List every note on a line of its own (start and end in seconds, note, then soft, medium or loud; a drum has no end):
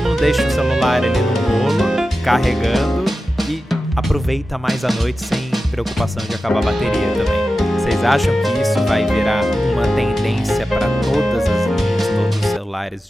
0.00 0.16 A#1 medium
0.05 0.19 A#4 medium
0.05 kick medium
0.18 0.49 C2 medium
0.18 0.38 B4 medium
0.18 kick soft
0.18 ride medium
0.38 0.49 A#3 medium
0.38 0.49 C4 medium
0.38 0.49 C#4 medium
0.38 0.49 F4 medium
0.38 0.50 G#4 medium
0.38 0.53 C#5 loud
0.38 snare soft
0.50 0.81 D#2 medium
0.50 0.72 C5 medium
0.50 kick soft
0.50 hi-hat pedal medium
0.50 ride medium
0.70 0.84 C#5 medium
0.81 1.13 F2 medium
0.81 1.13 A#3 medium
0.81 1.13 C4 medium
0.81 1.13 C#4 medium
0.81 1.13 F4 medium
0.81 1.14 G#4 medium
0.81 1.02 D#5 loud
0.81 kick soft
0.81 ride medium
1.02 1.18 C5 medium
1.13 1.45 G2 medium
1.13 1.32 B3 medium
1.13 1.33 C#4 medium
1.13 1.33 D4 medium
1.13 1.33 F#4 medium
1.13 1.36 G4 medium
1.13 1.33 A4 medium
1.13 kick soft
1.13 hi-hat pedal medium
1.13 ride medium
1.35 1.63 A#3 medium
1.35 1.63 C4 medium
1.35 1.63 C#4 medium
1.35 1.63 F4 medium
1.35 1.64 G#4 medium
1.35 1.48 A#4 loud
1.35 ride medium
1.46 1.78 G#2 medium
1.46 1.66 G#4 medium
1.46 kick soft
1.66 1.81 A#4 medium
1.66 snare soft
1.78 1.98 F2 medium
1.78 1.97 G#3 medium
1.78 1.97 C4 medium
1.78 1.97 D#4 medium
1.78 1.97 F4 medium
1.78 1.98 G4 medium
1.78 1.97 C5 loud
1.78 kick soft
1.78 ride medium
1.98 2.05 F4 medium
1.98 muted upright bass stroke soft
2.10 2.42 E2 medium
2.10 kick soft
2.10 hi-hat pedal medium
2.10 ride medium
2.30 2.72 G#3 medium
2.30 2.72 C4 medium
2.30 2.72 D#4 medium
2.30 2.73 F4 medium
2.30 2.73 G4 medium
2.42 2.74 D#2 medium
2.42 kick soft
2.42 snare soft
2.42 ride medium
2.63 kick medium
2.63 ride soft
2.74 2.95 C#2 medium
2.74 2.93 C4 medium
2.74 2.93 C#4 medium
2.74 2.93 D#4 medium
2.74 2.94 F4 medium
2.74 2.94 G#4 medium
2.74 snare loud
3.06 snare loud
3.06 hi-hat pedal medium
3.28 kick medium
3.38 snare medium
3.71 mid tom loud
3.92 kick medium
4.04 floor tom loud
4.04 hi-hat pedal medium
4.24 kick medium
4.68 snare loud
4.89 snare loud
5.00 kick medium
5.00 hi-hat pedal medium
5.21 snare soft
5.32 snare medium
5.53 snare loud
5.64 kick medium
5.85 snare soft
5.97 floor tom loud
5.97 hi-hat pedal medium
6.18 snare soft
6.29 snare soft
6.48 6.59 G#3 medium
6.48 6.60 C4 medium
6.48 6.60 D#4 medium
6.48 6.60 F4 medium
6.48 6.61 G4 loud
6.48 floor tom soft
6.61 6.72 F2 medium
6.61 6.82 F3 medium
6.61 6.86 G#4 medium
6.61 kick medium
6.61 crash medium
6.72 6.83 D#2 soft
6.80 6.93 C2 medium
6.80 7.11 G#3 medium
6.80 7.14 C5 medium
6.93 7.25 C#2 medium
6.93 7.12 G#3 medium
6.93 7.12 C4 medium
6.93 7.12 D#4 medium
6.93 7.12 F4 medium
6.93 7.13 G4 medium
6.93 kick soft
6.93 hi-hat pedal medium
6.93 ride medium
7.12 7.25 G3 medium
7.12 7.28 A#4 medium
7.12 ride soft
7.23 7.57 D#2 medium
7.23 7.46 G#3 medium
7.23 7.49 C5 medium
7.23 kick soft
7.23 ride medium
7.45 7.58 G3 medium
7.45 7.60 A#4 medium
7.57 7.89 F2 medium
7.57 8.22 F3 medium
7.57 7.77 G#3 medium
7.57 7.77 C4 medium
7.57 7.77 D#4 medium
7.57 7.77 F4 medium
7.57 7.78 G4 medium
7.57 8.25 G#4 medium
7.57 kick soft
7.57 ride medium
7.90 8.21 F#2 medium
7.90 8.09 G#3 medium
7.90 8.09 C4 medium
7.90 8.09 D#4 medium
7.90 8.09 F4 medium
7.90 8.10 G4 medium
7.90 kick soft
7.90 hi-hat pedal medium
7.90 ride medium
8.12 ride soft
8.22 8.54 G2 medium
8.22 8.43 F3 medium
8.22 8.43 A#4 medium
8.22 kick soft
8.22 ride medium
8.43 8.53 G#3 medium
8.43 8.57 C5 medium
8.43 snare medium
8.53 8.86 G#2 medium
8.53 8.74 G#3 medium
8.53 8.76 C#5 loud
8.53 kick soft
8.53 ride medium
8.75 9.05 G#3 medium
8.75 8.86 C4 medium
8.75 9.06 C4 medium
8.75 9.06 D#4 medium
8.75 9.06 F4 medium
8.75 9.06 G4 medium
8.75 8.87 D#5 loud
8.75 snare soft
8.86 9.18 F2 medium
8.86 9.06 C4 medium
8.86 9.08 D#5 loud
8.86 kick soft
8.86 snare soft
8.86 hi-hat pedal medium
8.86 ride medium
9.08 9.53 G#3 medium
9.08 9.19 G#3 medium
9.08 9.19 C4 medium
9.08 9.19 D#4 medium
9.08 9.19 F4 medium
9.08 9.19 G#4 medium
9.08 9.55 C5 loud
9.08 kick medium
9.08 crash medium
9.19 9.51 D#2 medium
9.40 9.50 G#3 medium
9.40 9.51 C4 medium
9.40 9.51 D#4 medium
9.40 9.51 F4 medium
9.40 9.51 G#4 medium
9.40 snare soft
9.51 9.83 C2 medium
9.51 9.72 F3 medium
9.51 9.74 A#4 medium
9.51 kick soft
9.51 ride medium
9.72 10.37 F3 medium
9.72 10.37 G#4 medium
9.84 10.15 G1 medium
9.84 10.03 G#3 medium
9.84 10.03 C4 medium
9.84 10.03 D#4 medium
9.84 10.03 F4 medium
9.84 10.04 G4 medium
9.84 kick soft
9.84 ride medium
10.16 10.47 G#1 medium
10.16 kick soft
10.16 hi-hat pedal soft
10.16 ride medium
10.38 ride soft
10.48 10.80 A#1 medium
10.48 10.58 F3 medium
10.48 10.59 G#4 medium
10.48 kick soft
10.48 ride medium
10.70 11.03 G#3 medium
10.70 11.04 C5 medium
10.80 11.12 C2 medium
10.80 10.99 A#3 medium
10.80 10.99 C4 medium
10.80 10.99 C#4 medium
10.80 11.00 F4 medium
10.80 11.00 G#4 medium
10.80 kick soft
10.80 hi-hat pedal medium
10.80 ride medium
11.01 11.15 G3 medium
11.01 11.16 A#4 medium
11.01 snare soft
11.13 11.44 C#2 medium
11.13 11.33 G#3 medium
11.13 11.34 C5 medium
11.13 kick soft
11.13 ride medium
11.34 11.47 A#3 medium
11.34 11.50 C#5 medium
11.45 11.77 F2 medium
11.45 11.67 G#3 medium
11.45 11.68 C5 medium
11.45 kick soft
11.45 ride medium
11.65 11.98 F3 medium
11.65 11.76 A#3 medium
11.65 11.76 C4 medium
11.65 11.76 C#4 medium
11.65 11.77 F4 medium
11.65 11.77 G#4 medium
11.65 11.99 A#4 medium
11.78 12.08 G2 medium
11.78 kick soft
11.78 hi-hat pedal medium
11.78 ride medium
11.99 12.29 F3 medium
11.99 12.30 A#4 medium
11.99 snare medium
11.99 ride medium
12.09 12.41 G#2 medium
12.30 snare soft
12.41 12.56 F2 medium
12.41 12.56 F3 medium
12.41 12.56 G#4 medium
12.41 kick soft
12.41 ride medium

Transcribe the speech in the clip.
mundo deixa o celular ali num bolo, carregando e aproveita mais a noite sem preocupação de acabar a bateria também. Vocês acham que isso vai virar uma tendência para todas as linhas, todos os celulares